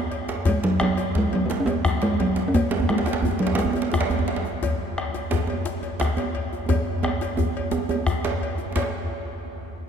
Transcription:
0.11 cowbell, djembe slap
0.29 djembe slap
0.45 talking drum G#3, bombo low, cowbell, djembe slap, djembe tone, djembe bass
0.64 talking drum F#3, djembe slap
0.80 talking drum F#3, bombo rim, cowbell, djembe tone
0.97 bombo rim, cowbell, djembe slap, djembe tone
1.15 talking drum G#3, bombo low, djembe slap
1.33 talking drum F#3, cowbell, djembe tone
1.46 talking drum A#3
1.50 talking drum G#3, djembe slap
1.60 talking drum C#4
1.66 talking drum A#3, cowbell, djembe slap, djembe tone
1.85 bombo rim, bombo low, djembe bass
2.02 talking drum G#3, bombo rim, cowbell, djembe slap
2.14 talking drum G#3
2.20 talking drum F#3, cowbell, djembe tone
2.36 djembe slap, djembe tone
2.48 talking drum C#4
2.54 talking drum A#3, bombo low, cowbell, djembe slap, djembe bass
2.71 djembe slap
2.80 djembe bass
2.89 talking drum G#3, bombo rim, djembe tone
2.98 djembe slap
3.06 bombo rim, cowbell, djembe slap, djembe tone
3.13 djembe slap
3.22 djembe bass
3.25 djembe bass
3.31 djembe tone
3.39 talking drum F#3, cowbell, djembe slap
3.47 djembe slap
3.55 talking drum G#3, djembe slap
3.59 djembe slap
3.65 djembe bass
3.73 djembe slap, djembe tone
3.75 cowbell, djembe tone
3.82 djembe slap
3.92 bombo rim, bombo low, djembe slap, djembe bass
4.00 djembe slap
4.10 bombo rim, cowbell, djembe slap, djembe bass
4.19 djembe tone
4.28 cowbell, djembe slap
4.36 djembe slap
4.45 djembe tone
4.63 bombo low, cowbell, djembe slap, djembe bass
4.98 bombo rim, cowbell
5.14 bombo rim, cowbell, djembe slap, djembe tone
5.31 bombo low, djembe slap, djembe bass
5.47 cowbell, djembe tone
5.66 djembe slap
5.83 cowbell, djembe slap, djembe tone
6.00 bombo rim, bombo low, djembe slap, djembe bass
6.17 bombo rim, cowbell, djembe slap, djembe tone
6.35 cowbell
6.53 djembe tone
6.69 bombo low, cowbell, djembe slap, djembe tone, djembe bass
6.86 bombo rim, djembe slap
7.03 bombo rim, cowbell, djembe tone
7.21 bombo rim, cowbell, djembe slap, djembe tone
7.37 bombo low, djembe tone, djembe bass
7.56 cowbell, djembe slap
7.71 djembe slap, djembe tone
7.89 cowbell, djembe slap, djembe tone
8.07 bombo rim, bombo low, djembe bass
8.25 cowbell, djembe slap
8.42 bombo rim, cowbell
8.58 djembe slap, djembe tone
8.76 bombo low, cowbell, djembe slap, djembe bass

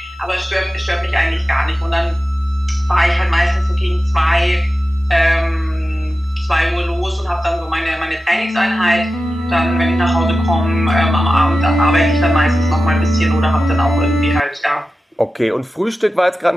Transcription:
Already playing: sub bass C#2, synth texture E6
8.24 synth texture E6
8.30 sub bass E2, cello A3
9.13 cello B3
9.40 cello B3
10.22 cello A3
11.33 cello C#4
11.61 cello D4
12.47 cello B3
12.73 cello A3
13.59 cello C#4
13.88 cello D4

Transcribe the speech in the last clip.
Aber es stört, es stört mich eigentlich gar nicht. Und dann fahre ich halt meistens so gegen zwei, ähm, zwei Uhr los und habe dann so meine, meine Trainingseinheit. Dann, wenn ich nach Hause komme, ähm, am Abend arbeite ich dann meistens noch mal ein bisschen oder habe dann auch irgendwie halt, ja, Okay, und Frühstück war jetzt gerade